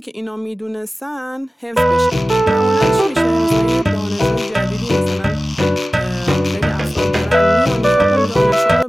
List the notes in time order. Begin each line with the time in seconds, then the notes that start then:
1.76 E2 B4, cowbell, high conga, long guiro
2.11 B1 E4 G4 B4, high conga, short guiro
2.29 A4, short guiro
2.46 G2, cowbell, high conga, low conga, long guiro
2.81 B1 E4 G4 B4, high conga, low timbale, short guiro
2.98 G4, short guiro
3.16 E2 E4, cowbell, high conga, long guiro
3.50 B1 E4 G4 A4, high conga, short guiro
3.68 short guiro
3.85 G2, cowbell, high conga, low conga, long guiro
4.19 B1 E4 G4 B4, high conga, short guiro
4.37 short guiro
4.54 B1, cowbell, high conga, long guiro
4.89 F#2 D4 F#4 B4, high conga, short guiro
5.06 short guiro
5.24 D2, cowbell, high conga, low conga, long guiro
5.58 F#2 D4 F#4 B4, high conga, low timbale, short guiro
5.76 short guiro
5.93 B1, cowbell, high conga, low conga, long guiro
6.27 F#2 D4 F#4 B4, high conga, high timbale, short guiro
6.45 short guiro
6.61 D2, cowbell, high conga, low conga, low timbale, long guiro
6.79 low timbale
6.96 F#1 D4 F#4 B4, high conga, low conga, short guiro
7.13 E1, low timbale, short guiro
7.31 E2 B4 E5, cowbell, high conga, long guiro
7.65 B1 E4 G4 B4, high conga, short guiro
7.83 B4 D5, short guiro
8.00 G2, cowbell, high conga, low conga, long guiro
8.17 A4 C#5
8.35 B1 E4 G4 B4, high conga, short guiro
8.52 B4 E5, short guiro
8.69 E2, cowbell, high conga, low conga, long guiro